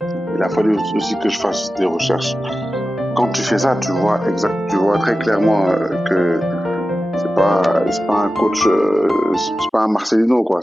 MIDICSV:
0, 0, Header, 1, 2, 480
1, 0, Start_track
1, 0, Key_signature, -1, "major"
1, 0, Tempo, 493421
1, 14, Time_signature, 4, 2, 24, 8
1, 5773, Tempo, 484653
1, 9498, End_track
2, 0, Start_track
2, 0, Title_t, "Grand piano"
2, 0, Program_c, 0, 0
2, 7, Note_on_c, 0, 72, 75
2, 12, Note_on_c, 0, 53, 53
2, 139, Note_on_c, 0, 60, 44
2, 209, Control_c, 0, 64, 127
2, 255, Note_off_c, 0, 72, 0
2, 263, Note_on_c, 0, 70, 69
2, 268, Note_on_c, 0, 57, 43
2, 333, Note_off_c, 0, 60, 0
2, 388, Note_on_c, 0, 60, 45
2, 458, Note_off_c, 0, 57, 0
2, 491, Note_off_c, 0, 53, 0
2, 504, Note_off_c, 0, 70, 0
2, 504, Note_on_c, 0, 69, 73
2, 506, Note_on_c, 0, 53, 52
2, 513, Control_c, 0, 64, 0
2, 578, Note_off_c, 0, 60, 0
2, 633, Note_on_c, 0, 57, 47
2, 743, Note_off_c, 0, 69, 0
2, 751, Note_on_c, 0, 60, 44
2, 752, Note_on_c, 0, 81, 85
2, 819, Note_off_c, 0, 57, 0
2, 876, Note_on_c, 0, 57, 49
2, 938, Note_off_c, 0, 60, 0
2, 969, Note_off_c, 0, 53, 0
2, 983, Note_on_c, 0, 79, 83
2, 986, Note_off_c, 0, 81, 0
2, 988, Note_off_c, 0, 57, 0
2, 991, Note_on_c, 0, 58, 54
2, 1101, Note_off_c, 0, 79, 0
2, 1103, Note_on_c, 0, 77, 75
2, 1108, Note_on_c, 0, 67, 42
2, 1200, Control_c, 0, 64, 127
2, 1220, Note_off_c, 0, 58, 0
2, 1235, Note_on_c, 0, 58, 44
2, 1295, Note_off_c, 0, 67, 0
2, 1340, Note_off_c, 0, 77, 0
2, 1350, Note_on_c, 0, 67, 43
2, 1359, Note_on_c, 0, 76, 73
2, 1418, Note_off_c, 0, 58, 0
2, 1467, Note_on_c, 0, 74, 75
2, 1468, Note_off_c, 0, 76, 0
2, 1468, Control_c, 0, 64, 0
2, 1472, Note_on_c, 0, 58, 49
2, 1535, Note_off_c, 0, 67, 0
2, 1581, Note_off_c, 0, 58, 0
2, 1595, Note_on_c, 0, 58, 45
2, 1702, Note_off_c, 0, 74, 0
2, 1704, Note_on_c, 0, 77, 74
2, 1707, Note_on_c, 0, 67, 44
2, 1778, Note_off_c, 0, 58, 0
2, 1835, Note_on_c, 0, 58, 44
2, 1894, Note_off_c, 0, 67, 0
2, 1937, Note_on_c, 0, 76, 62
2, 1941, Note_off_c, 0, 77, 0
2, 1946, Note_off_c, 0, 58, 0
2, 1947, Note_on_c, 0, 48, 58
2, 2066, Note_on_c, 0, 67, 46
2, 2125, Control_c, 0, 64, 127
2, 2178, Note_off_c, 0, 76, 0
2, 2179, Note_on_c, 0, 74, 74
2, 2188, Note_on_c, 0, 58, 44
2, 2254, Note_off_c, 0, 67, 0
2, 2307, Note_on_c, 0, 67, 43
2, 2375, Note_off_c, 0, 58, 0
2, 2412, Note_off_c, 0, 48, 0
2, 2418, Note_off_c, 0, 74, 0
2, 2422, Note_on_c, 0, 76, 82
2, 2427, Note_on_c, 0, 48, 51
2, 2428, Control_c, 0, 64, 0
2, 2494, Note_off_c, 0, 67, 0
2, 2546, Note_on_c, 0, 58, 46
2, 2656, Note_on_c, 0, 72, 81
2, 2660, Note_off_c, 0, 76, 0
2, 2664, Note_on_c, 0, 55, 47
2, 2734, Note_off_c, 0, 58, 0
2, 2780, Note_on_c, 0, 67, 48
2, 2853, Note_off_c, 0, 55, 0
2, 2885, Note_off_c, 0, 48, 0
2, 2895, Note_on_c, 0, 74, 82
2, 2897, Note_off_c, 0, 72, 0
2, 2899, Note_on_c, 0, 48, 51
2, 2972, Note_off_c, 0, 67, 0
2, 3021, Note_on_c, 0, 58, 43
2, 3138, Note_off_c, 0, 74, 0
2, 3138, Note_on_c, 0, 76, 76
2, 3140, Note_on_c, 0, 55, 47
2, 3212, Note_off_c, 0, 58, 0
2, 3264, Note_on_c, 0, 67, 46
2, 3333, Note_off_c, 0, 55, 0
2, 3372, Note_off_c, 0, 48, 0
2, 3379, Note_on_c, 0, 74, 78
2, 3380, Note_off_c, 0, 76, 0
2, 3386, Note_on_c, 0, 48, 52
2, 3455, Note_off_c, 0, 67, 0
2, 3500, Note_off_c, 0, 74, 0
2, 3505, Note_on_c, 0, 72, 72
2, 3508, Note_on_c, 0, 58, 45
2, 3628, Note_on_c, 0, 55, 48
2, 3697, Note_off_c, 0, 58, 0
2, 3744, Note_off_c, 0, 72, 0
2, 3747, Note_on_c, 0, 67, 48
2, 3751, Note_on_c, 0, 76, 79
2, 3817, Note_off_c, 0, 55, 0
2, 3851, Note_off_c, 0, 48, 0
2, 3852, Note_on_c, 0, 72, 79
2, 3863, Note_on_c, 0, 53, 61
2, 3865, Note_off_c, 0, 67, 0
2, 3867, Note_off_c, 0, 76, 0
2, 3980, Note_on_c, 0, 65, 48
2, 4082, Control_c, 0, 64, 127
2, 4098, Note_off_c, 0, 72, 0
2, 4099, Note_on_c, 0, 70, 77
2, 4105, Note_on_c, 0, 57, 46
2, 4174, Note_off_c, 0, 65, 0
2, 4222, Note_on_c, 0, 65, 47
2, 4295, Note_off_c, 0, 57, 0
2, 4321, Note_off_c, 0, 53, 0
2, 4328, Note_on_c, 0, 69, 83
2, 4335, Note_on_c, 0, 53, 54
2, 4340, Note_off_c, 0, 70, 0
2, 4351, Control_c, 0, 64, 0
2, 4413, Note_off_c, 0, 65, 0
2, 4456, Note_on_c, 0, 57, 46
2, 4567, Note_on_c, 0, 81, 96
2, 4574, Note_off_c, 0, 69, 0
2, 4575, Note_on_c, 0, 65, 52
2, 4649, Note_off_c, 0, 57, 0
2, 4697, Note_on_c, 0, 57, 50
2, 4768, Note_off_c, 0, 65, 0
2, 4801, Note_off_c, 0, 53, 0
2, 4809, Note_on_c, 0, 79, 90
2, 4811, Note_on_c, 0, 52, 59
2, 4812, Note_off_c, 0, 81, 0
2, 4817, Note_off_c, 0, 57, 0
2, 4928, Note_on_c, 0, 76, 81
2, 4932, Note_on_c, 0, 67, 50
2, 4933, Note_off_c, 0, 79, 0
2, 4995, Control_c, 0, 64, 127
2, 5046, Note_on_c, 0, 60, 49
2, 5126, Note_off_c, 0, 67, 0
2, 5170, Note_on_c, 0, 67, 48
2, 5172, Note_off_c, 0, 76, 0
2, 5174, Note_on_c, 0, 74, 78
2, 5243, Note_off_c, 0, 60, 0
2, 5271, Note_off_c, 0, 52, 0
2, 5277, Note_on_c, 0, 72, 83
2, 5286, Note_on_c, 0, 52, 59
2, 5295, Note_off_c, 0, 74, 0
2, 5309, Control_c, 0, 64, 0
2, 5365, Note_off_c, 0, 67, 0
2, 5403, Note_on_c, 0, 60, 49
2, 5515, Note_on_c, 0, 76, 83
2, 5523, Note_on_c, 0, 64, 48
2, 5525, Note_off_c, 0, 72, 0
2, 5600, Note_off_c, 0, 60, 0
2, 5642, Note_on_c, 0, 67, 51
2, 5720, Note_off_c, 0, 64, 0
2, 5753, Note_off_c, 0, 52, 0
2, 5759, Note_on_c, 0, 74, 86
2, 5762, Note_on_c, 0, 53, 64
2, 5763, Note_off_c, 0, 76, 0
2, 5767, Note_off_c, 0, 67, 0
2, 5881, Note_on_c, 0, 65, 49
2, 5936, Control_c, 0, 64, 127
2, 6003, Note_on_c, 0, 72, 80
2, 6009, Note_off_c, 0, 74, 0
2, 6010, Note_on_c, 0, 60, 45
2, 6082, Note_off_c, 0, 65, 0
2, 6119, Note_on_c, 0, 65, 49
2, 6206, Note_off_c, 0, 60, 0
2, 6237, Note_off_c, 0, 53, 0
2, 6245, Note_on_c, 0, 74, 87
2, 6251, Note_off_c, 0, 72, 0
2, 6252, Note_on_c, 0, 53, 62
2, 6272, Control_c, 0, 64, 0
2, 6321, Note_off_c, 0, 65, 0
2, 6361, Note_on_c, 0, 60, 53
2, 6482, Note_on_c, 0, 70, 89
2, 6489, Note_on_c, 0, 65, 56
2, 6492, Note_off_c, 0, 74, 0
2, 6561, Note_off_c, 0, 60, 0
2, 6603, Note_on_c, 0, 60, 55
2, 6685, Note_off_c, 0, 65, 0
2, 6713, Note_off_c, 0, 53, 0
2, 6720, Note_on_c, 0, 72, 72
2, 6728, Note_on_c, 0, 53, 56
2, 6729, Note_off_c, 0, 70, 0
2, 6801, Note_off_c, 0, 60, 0
2, 6845, Note_on_c, 0, 65, 51
2, 6960, Note_on_c, 0, 74, 90
2, 6965, Note_on_c, 0, 60, 53
2, 6967, Note_off_c, 0, 72, 0
2, 7041, Note_off_c, 0, 65, 0
2, 7090, Note_on_c, 0, 65, 51
2, 7161, Note_off_c, 0, 60, 0
2, 7194, Note_off_c, 0, 53, 0
2, 7207, Note_off_c, 0, 74, 0
2, 7207, Note_on_c, 0, 72, 94
2, 7209, Note_on_c, 0, 53, 58
2, 7284, Note_off_c, 0, 65, 0
2, 7326, Note_on_c, 0, 60, 53
2, 7331, Note_off_c, 0, 72, 0
2, 7331, Note_on_c, 0, 70, 80
2, 7447, Note_on_c, 0, 74, 87
2, 7453, Note_off_c, 0, 70, 0
2, 7453, Note_on_c, 0, 65, 54
2, 7522, Note_off_c, 0, 60, 0
2, 7571, Note_off_c, 0, 74, 0
2, 7571, Note_on_c, 0, 60, 52
2, 7577, Note_on_c, 0, 76, 74
2, 7646, Note_off_c, 0, 65, 0
2, 7678, Note_off_c, 0, 53, 0
2, 7692, Note_on_c, 0, 77, 96
2, 7693, Note_off_c, 0, 60, 0
2, 7696, Note_off_c, 0, 76, 0
2, 7696, Note_on_c, 0, 57, 68
2, 7806, Note_on_c, 0, 65, 54
2, 7867, Control_c, 0, 64, 127
2, 7931, Note_on_c, 0, 81, 86
2, 7934, Note_off_c, 0, 77, 0
2, 7935, Note_on_c, 0, 63, 50
2, 8004, Note_off_c, 0, 65, 0
2, 8052, Note_on_c, 0, 65, 55
2, 8128, Note_off_c, 0, 63, 0
2, 8169, Note_off_c, 0, 57, 0
2, 8172, Note_on_c, 0, 84, 102
2, 8174, Note_off_c, 0, 81, 0
2, 8184, Note_on_c, 0, 57, 58
2, 8191, Control_c, 0, 64, 0
2, 8246, Note_off_c, 0, 65, 0
2, 8303, Note_on_c, 0, 63, 53
2, 8413, Note_off_c, 0, 84, 0
2, 8421, Note_on_c, 0, 86, 114
2, 8423, Note_on_c, 0, 65, 54
2, 8490, Note_off_c, 0, 63, 0
2, 8546, Note_on_c, 0, 63, 55
2, 8610, Note_off_c, 0, 65, 0
2, 8649, Note_off_c, 0, 57, 0
2, 8664, Note_on_c, 0, 57, 54
2, 8732, Note_off_c, 0, 63, 0
2, 8784, Note_on_c, 0, 65, 50
2, 8897, Note_off_c, 0, 86, 0
2, 8903, Note_on_c, 0, 84, 101
2, 8910, Note_on_c, 0, 63, 55
2, 8971, Note_off_c, 0, 65, 0
2, 9030, Note_on_c, 0, 65, 54
2, 9093, Note_off_c, 0, 63, 0
2, 9135, Note_off_c, 0, 57, 0
2, 9137, Note_off_c, 0, 84, 0
2, 9145, Note_on_c, 0, 81, 98
2, 9150, Note_on_c, 0, 57, 57
2, 9213, Note_off_c, 0, 65, 0
2, 9273, Note_on_c, 0, 63, 50
2, 9379, Note_off_c, 0, 81, 0
2, 9392, Note_on_c, 0, 84, 102
2, 9399, Note_on_c, 0, 65, 56
2, 9455, Note_off_c, 0, 63, 0
2, 9498, Note_off_c, 0, 57, 0
2, 9498, Note_off_c, 0, 65, 0
2, 9498, Note_off_c, 0, 84, 0
2, 9498, End_track
0, 0, End_of_file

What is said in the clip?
Il a fallu aussi que je fasse des recherches. Quand tu fais ça, tu vois exact, tu vois très clairement euh, que c'est pas c'est pas un coach euh, c'est pas un Marcelino quoi.